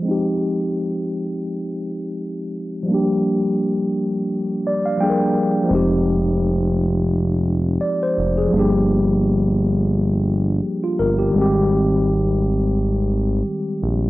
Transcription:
X:1
M:4/4
L:1/16
Q:"Swing 16ths" 1/4=85
K:Fdor
V:1 name="Tine electric piano"
z16 | z8 z2 d f g4 | z12 d c2 A- | A z12 F B G- |
G z12 z3 |]
V:2 name="Tine electric piano"
[F,A,CEG]16 | [F,G,B,DG]12 [F,G,B,DAB]4 | [F,A,CEG]16 | [F,G,B,DG]16 |
[E,G,A,CG]16 |]
V:3 name="Analog synth bass" clef=bass
z16 | z16 | F,,,12 z2 F,,,2 | G,,,12 z2 G,,,2 |
A,,,12 z2 B,,,2 |]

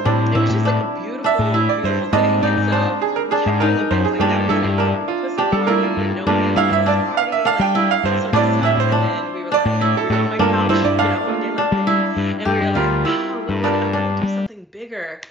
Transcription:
X:1
M:7/8
L:1/16
Q:1/4=102
K:Gdor
V:1 name="Grand piano"
c3 z4 z e3 d c2 | _e2 d2 c2 _A B A2 B2 c A | G2 A2 B2 F2 G A B F2 z | z2 f e d2 f e f g2 f c2 |
d2 e c4 z d3 A A2 | B2 c d f8- f2 | z2 [G,FB]6 [G,FB]2 z4 |]
V:2 name="Grand piano"
[G,CE]12- [G,CE]2 | [G,B,C]12- [G,B,C]2 | [A,B,F]2 z8 [A,B,F]2 z2 | [A,B,F]12- [A,B,F]2 |
[G,CE]6 z8 | [A,B,F]2 z4 [A,B,F]2 z6 | z12 z2 |]
V:3 name="Kora"
D2 E2 D4 D2 E4 | D2 _E2 D4 D2 E4 | D2 E2 D4 D2 E4 | D2 E2 D4 D2 E4 |
D2 E2 D4 D2 E4 | D2 E2 D4 D2 E4 | G2 F2 E4 D2 D4 |]
V:4 name="Picked electric bass" clef=bass
A,,2 A,, A,,2 z4 A,,2 z G,, z | _A,,2 A,, A,,2 z4 A,,2 z ^F,, z | G,,2 G,, G,,2 z4 G,2 z G,, z | G,,2 G,, G,,2 z4 G,2 z G,, z |
A,,2 A,, A,,2 z4 A,,2 z A,, z | G,,2 G,, G,,2 z4 G,2 z G,, z | G,, G,, D,,2 z3 G,,4- G,, G,2 |]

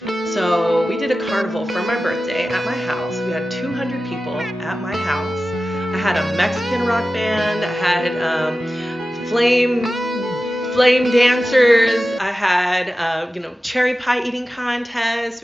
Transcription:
X:1
M:6/8
L:1/16
Q:3/8=49
K:Alyd
V:1 name="Electric slide guitar"
A6 c2 B4 | B8- B2 z2 | A6 c2 B4 | B8- B2 z2 |
B6 B4 c2 |]
V:2 name="Clean electric guitar"
A, E A B, E B, A, E A B, E B, | B,, D F F, D B, B,, D F F, D B, | F,, C2 F, C A, F,, C G F, C A, | E, F G B, F B, E, F G B, F B, |
A, E A B, E B, A, E A B, E B, |]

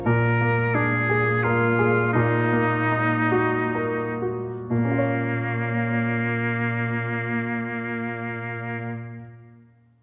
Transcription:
X:1
M:3/4
L:1/8
Q:1/4=68
K:Bbm
V:1 name="Oboe"
B2 A2 F2 | E4- E z | B,6- | B,6 |]
V:2 name="Grand piano"
B,, B, =D A B A | B,, B, E G B G | [B,,B,DFd]6- | [B,,B,DFd]6 |]
V:3 name="Cello section" clef=bass
B,,6- | B,,4- B,, z | B,,6- | B,,6 |]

